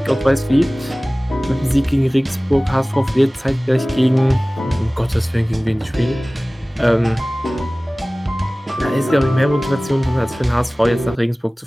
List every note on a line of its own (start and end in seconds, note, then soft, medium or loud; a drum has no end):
0.00 0.19 G#1 medium
0.07 0.49 D#4 medium
0.07 0.59 G#4 medium
0.07 0.59 B4 medium
0.07 0.59 D#5 medium
0.07 snare medium
0.21 0.60 G#1 medium
0.21 ride medium
0.49 1.00 C#3 medium
0.49 1.00 F#3 medium
0.49 1.01 B3 medium
0.49 1.01 D#4 medium
0.62 1.02 A1 medium
0.62 hi-hat pedal medium
0.62 ride medium
0.89 1.03 F#5 medium
0.89 snare soft
1.03 1.43 B1 medium
1.03 1.31 G#5 medium
1.03 ride medium
1.29 1.81 C#3 medium
1.29 1.82 F#3 medium
1.29 1.82 B3 medium
1.29 1.82 D#4 medium
1.29 1.81 B5 loud
1.43 1.83 C#2 medium
1.43 hi-hat pedal medium
1.43 ride medium
1.71 kick medium
1.71 ride soft
1.84 2.24 D#2 medium
1.84 ride medium
2.25 2.65 F#2 medium
2.25 snare soft
2.25 hi-hat pedal medium
2.25 ride medium
2.53 2.67 F#5 medium
2.53 kick medium
2.66 3.06 G#2 medium
2.66 2.94 G#5 medium
2.66 ride medium
2.93 3.44 B5 loud
3.07 3.33 A2 medium
3.07 hi-hat pedal medium
3.07 ride medium
3.34 muted upright bass stroke soft
3.34 ride soft
3.48 3.88 B2 medium
3.48 ride medium
3.75 4.27 G#3 medium
3.75 4.27 C#4 medium
3.75 4.27 D#4 medium
3.75 4.28 E4 medium
3.89 4.29 A2 medium
3.89 hi-hat pedal medium
3.89 ride medium
4.17 4.30 G#5 loud
4.17 ride soft
4.30 4.69 G2 medium
4.30 4.58 A5 medium
4.30 ride medium
4.57 4.69 F3 medium
4.57 4.69 A3 medium
4.57 4.70 B3 medium
4.57 4.70 D4 medium
4.57 5.09 B5 medium
4.70 4.84 F2 medium
4.70 hi-hat pedal medium
4.70 ride medium
4.84 4.97 D2 medium
4.98 5.11 B1 medium
5.12 5.51 E2 medium
5.12 ride medium
5.52 5.92 D2 medium
5.52 hi-hat pedal medium
5.52 high tom soft
5.67 floor tom medium
5.81 floor tom medium
5.94 6.34 C2 medium
5.94 6.18 D3 medium
5.94 6.19 G3 medium
5.94 6.18 C4 medium
5.94 6.19 E4 medium
5.94 kick medium
5.94 crash medium
6.22 snare soft
6.35 6.49 B1 medium
6.35 hi-hat pedal medium
6.35 ride medium
6.49 6.62 A1 medium
6.63 6.75 G1 medium
6.76 7.15 C2 medium
6.76 7.03 E5 medium
6.76 ride medium
7.03 7.17 G5 medium
7.03 snare soft
7.16 7.56 D2 medium
7.16 7.44 C6 loud
7.16 hi-hat pedal medium
7.16 ride medium
7.44 7.56 C3 medium
7.44 7.56 F#3 medium
7.44 7.57 B3 medium
7.44 7.57 D4 medium
7.44 7.58 A#5 medium
7.44 snare soft
7.58 7.97 E2 medium
7.58 7.85 B5 medium
7.58 ride medium
7.87 7.99 D5 medium
7.98 8.38 F#2 medium
7.98 8.26 G5 medium
7.98 hi-hat pedal medium
7.98 ride medium
8.26 8.40 C6 loud
8.26 kick medium
8.39 8.79 G2 medium
8.39 8.67 B5 medium
8.39 ride medium
8.66 8.81 D6 loud
8.66 snare medium
8.80 9.20 A2 medium
8.80 9.05 C#3 medium
8.80 9.05 F#3 medium
8.80 9.05 B3 medium
8.80 9.05 D#4 medium
8.80 hi-hat pedal medium
8.80 ride medium
8.85 9.09 C6 medium
9.06 9.19 D3 medium
9.06 9.19 G3 medium
9.06 9.20 C4 medium
9.06 9.20 E4 medium
9.06 9.22 E6 loud
9.20 9.47 G2 medium
9.20 10.36 D3 medium
9.20 10.36 G3 medium
9.20 10.36 C4 medium
9.20 10.36 E4 medium
9.20 9.49 D6 loud
9.20 ride medium
9.49 9.63 C6 medium
9.49 muted upright bass stroke soft
9.62 9.87 F#2 medium
9.62 9.90 B5 medium
9.62 hi-hat pedal medium
9.62 ride medium
9.89 10.04 A#5 medium
9.89 muted upright bass stroke soft
9.89 ride medium
10.03 10.43 E2 medium
10.03 11.15 A5 medium
10.03 ride medium
10.30 snare soft
10.43 10.83 D2 medium
10.43 hi-hat pedal medium
10.43 ride medium
10.71 ride soft
10.84 11.15 C2 medium
10.84 11.09 F#3 medium
10.84 11.10 B3 medium
10.84 11.10 E4 medium
10.84 11.10 G4 medium
10.84 ride medium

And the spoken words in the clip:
Gott weiß wie. Mit dem Sieg gegen Regensburg, HSV verliert zeitgleich gegen, um Gottes Willen, gegen wen die spielen. Ähm, da ist, glaube ich, mehr Motivation drin, als für den HSV jetzt nach Regensburg zu